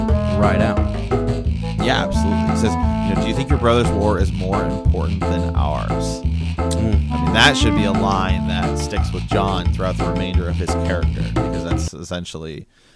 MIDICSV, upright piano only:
0, 0, Header, 1, 2, 480
1, 0, Start_track
1, 0, Key_signature, 0, "minor"
1, 0, Tempo, 341686
1, 124, Time_signature, 4, 2, 24, 8
1, 16688, End_track
2, 0, Start_track
2, 0, Title_t, "Upright piano"
2, 0, Program_c, 0, 0
2, 601, Note_on_c, 0, 59, 74
2, 608, Note_on_c, 0, 64, 67
2, 610, Note_on_c, 0, 68, 79
2, 937, Note_off_c, 0, 59, 0
2, 940, Note_off_c, 0, 64, 0
2, 941, Note_off_c, 0, 68, 0
2, 1559, Note_on_c, 0, 59, 95
2, 1564, Note_on_c, 0, 64, 79
2, 1570, Note_on_c, 0, 68, 103
2, 1895, Note_off_c, 0, 59, 0
2, 1897, Note_off_c, 0, 64, 0
2, 1900, Note_off_c, 0, 68, 0
2, 2511, Note_on_c, 0, 60, 65
2, 2518, Note_on_c, 0, 64, 56
2, 2520, Note_on_c, 0, 69, 75
2, 2850, Note_off_c, 0, 60, 0
2, 2854, Note_off_c, 0, 64, 0
2, 2855, Note_off_c, 0, 69, 0
2, 3477, Note_on_c, 0, 60, 67
2, 3479, Note_on_c, 0, 64, 65
2, 3485, Note_on_c, 0, 69, 71
2, 3813, Note_off_c, 0, 60, 0
2, 3814, Note_off_c, 0, 64, 0
2, 3817, Note_off_c, 0, 69, 0
2, 4432, Note_on_c, 0, 60, 74
2, 4436, Note_on_c, 0, 64, 62
2, 4446, Note_on_c, 0, 69, 77
2, 4771, Note_off_c, 0, 60, 0
2, 4773, Note_off_c, 0, 64, 0
2, 4778, Note_off_c, 0, 69, 0
2, 5390, Note_on_c, 0, 60, 77
2, 5395, Note_on_c, 0, 64, 68
2, 5401, Note_on_c, 0, 69, 83
2, 5730, Note_off_c, 0, 60, 0
2, 5732, Note_off_c, 0, 64, 0
2, 5736, Note_off_c, 0, 69, 0
2, 6350, Note_on_c, 0, 60, 83
2, 6356, Note_on_c, 0, 64, 78
2, 6361, Note_on_c, 0, 69, 90
2, 6690, Note_off_c, 0, 60, 0
2, 6693, Note_off_c, 0, 64, 0
2, 6696, Note_off_c, 0, 69, 0
2, 7322, Note_on_c, 0, 60, 88
2, 7323, Note_on_c, 0, 64, 74
2, 7338, Note_on_c, 0, 69, 93
2, 7656, Note_off_c, 0, 60, 0
2, 7657, Note_off_c, 0, 64, 0
2, 7664, Note_off_c, 0, 69, 0
2, 8288, Note_on_c, 0, 60, 78
2, 8291, Note_on_c, 0, 64, 74
2, 8299, Note_on_c, 0, 69, 88
2, 8620, Note_off_c, 0, 60, 0
2, 8621, Note_off_c, 0, 64, 0
2, 8625, Note_off_c, 0, 69, 0
2, 9244, Note_on_c, 0, 64, 73
2, 9247, Note_on_c, 0, 60, 85
2, 9251, Note_on_c, 0, 69, 83
2, 9578, Note_off_c, 0, 64, 0
2, 9579, Note_off_c, 0, 60, 0
2, 9581, Note_off_c, 0, 69, 0
2, 10208, Note_on_c, 0, 62, 70
2, 10211, Note_on_c, 0, 65, 59
2, 10214, Note_on_c, 0, 69, 75
2, 10540, Note_off_c, 0, 62, 0
2, 10541, Note_off_c, 0, 65, 0
2, 10543, Note_off_c, 0, 69, 0
2, 11157, Note_on_c, 0, 62, 68
2, 11166, Note_on_c, 0, 65, 68
2, 11173, Note_on_c, 0, 69, 78
2, 11495, Note_off_c, 0, 62, 0
2, 11499, Note_off_c, 0, 65, 0
2, 11503, Note_off_c, 0, 69, 0
2, 12128, Note_on_c, 0, 62, 77
2, 12129, Note_on_c, 0, 65, 71
2, 12133, Note_on_c, 0, 69, 84
2, 12460, Note_off_c, 0, 62, 0
2, 12461, Note_off_c, 0, 65, 0
2, 12463, Note_off_c, 0, 69, 0
2, 13079, Note_on_c, 0, 62, 87
2, 13084, Note_on_c, 0, 65, 78
2, 13093, Note_on_c, 0, 69, 88
2, 13416, Note_off_c, 0, 62, 0
2, 13418, Note_off_c, 0, 65, 0
2, 13423, Note_off_c, 0, 69, 0
2, 14041, Note_on_c, 0, 60, 83
2, 14044, Note_on_c, 0, 64, 76
2, 14052, Note_on_c, 0, 69, 89
2, 14377, Note_off_c, 0, 60, 0
2, 14378, Note_off_c, 0, 64, 0
2, 14383, Note_off_c, 0, 69, 0
2, 14993, Note_on_c, 0, 60, 81
2, 14996, Note_on_c, 0, 64, 79
2, 15002, Note_on_c, 0, 69, 87
2, 15333, Note_off_c, 0, 60, 0
2, 15335, Note_off_c, 0, 64, 0
2, 15338, Note_off_c, 0, 69, 0
2, 15960, Note_on_c, 0, 60, 83
2, 15965, Note_on_c, 0, 64, 72
2, 15971, Note_on_c, 0, 69, 87
2, 16297, Note_off_c, 0, 60, 0
2, 16300, Note_off_c, 0, 64, 0
2, 16303, Note_off_c, 0, 69, 0
2, 16688, End_track
0, 0, End_of_file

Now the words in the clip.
and ride out. Yeah, absolutely. He says, you know, do you think your brother's war is more important than ours? Mm. I mean, that should be a line that sticks with Jon throughout the remainder of his character because that's essentially,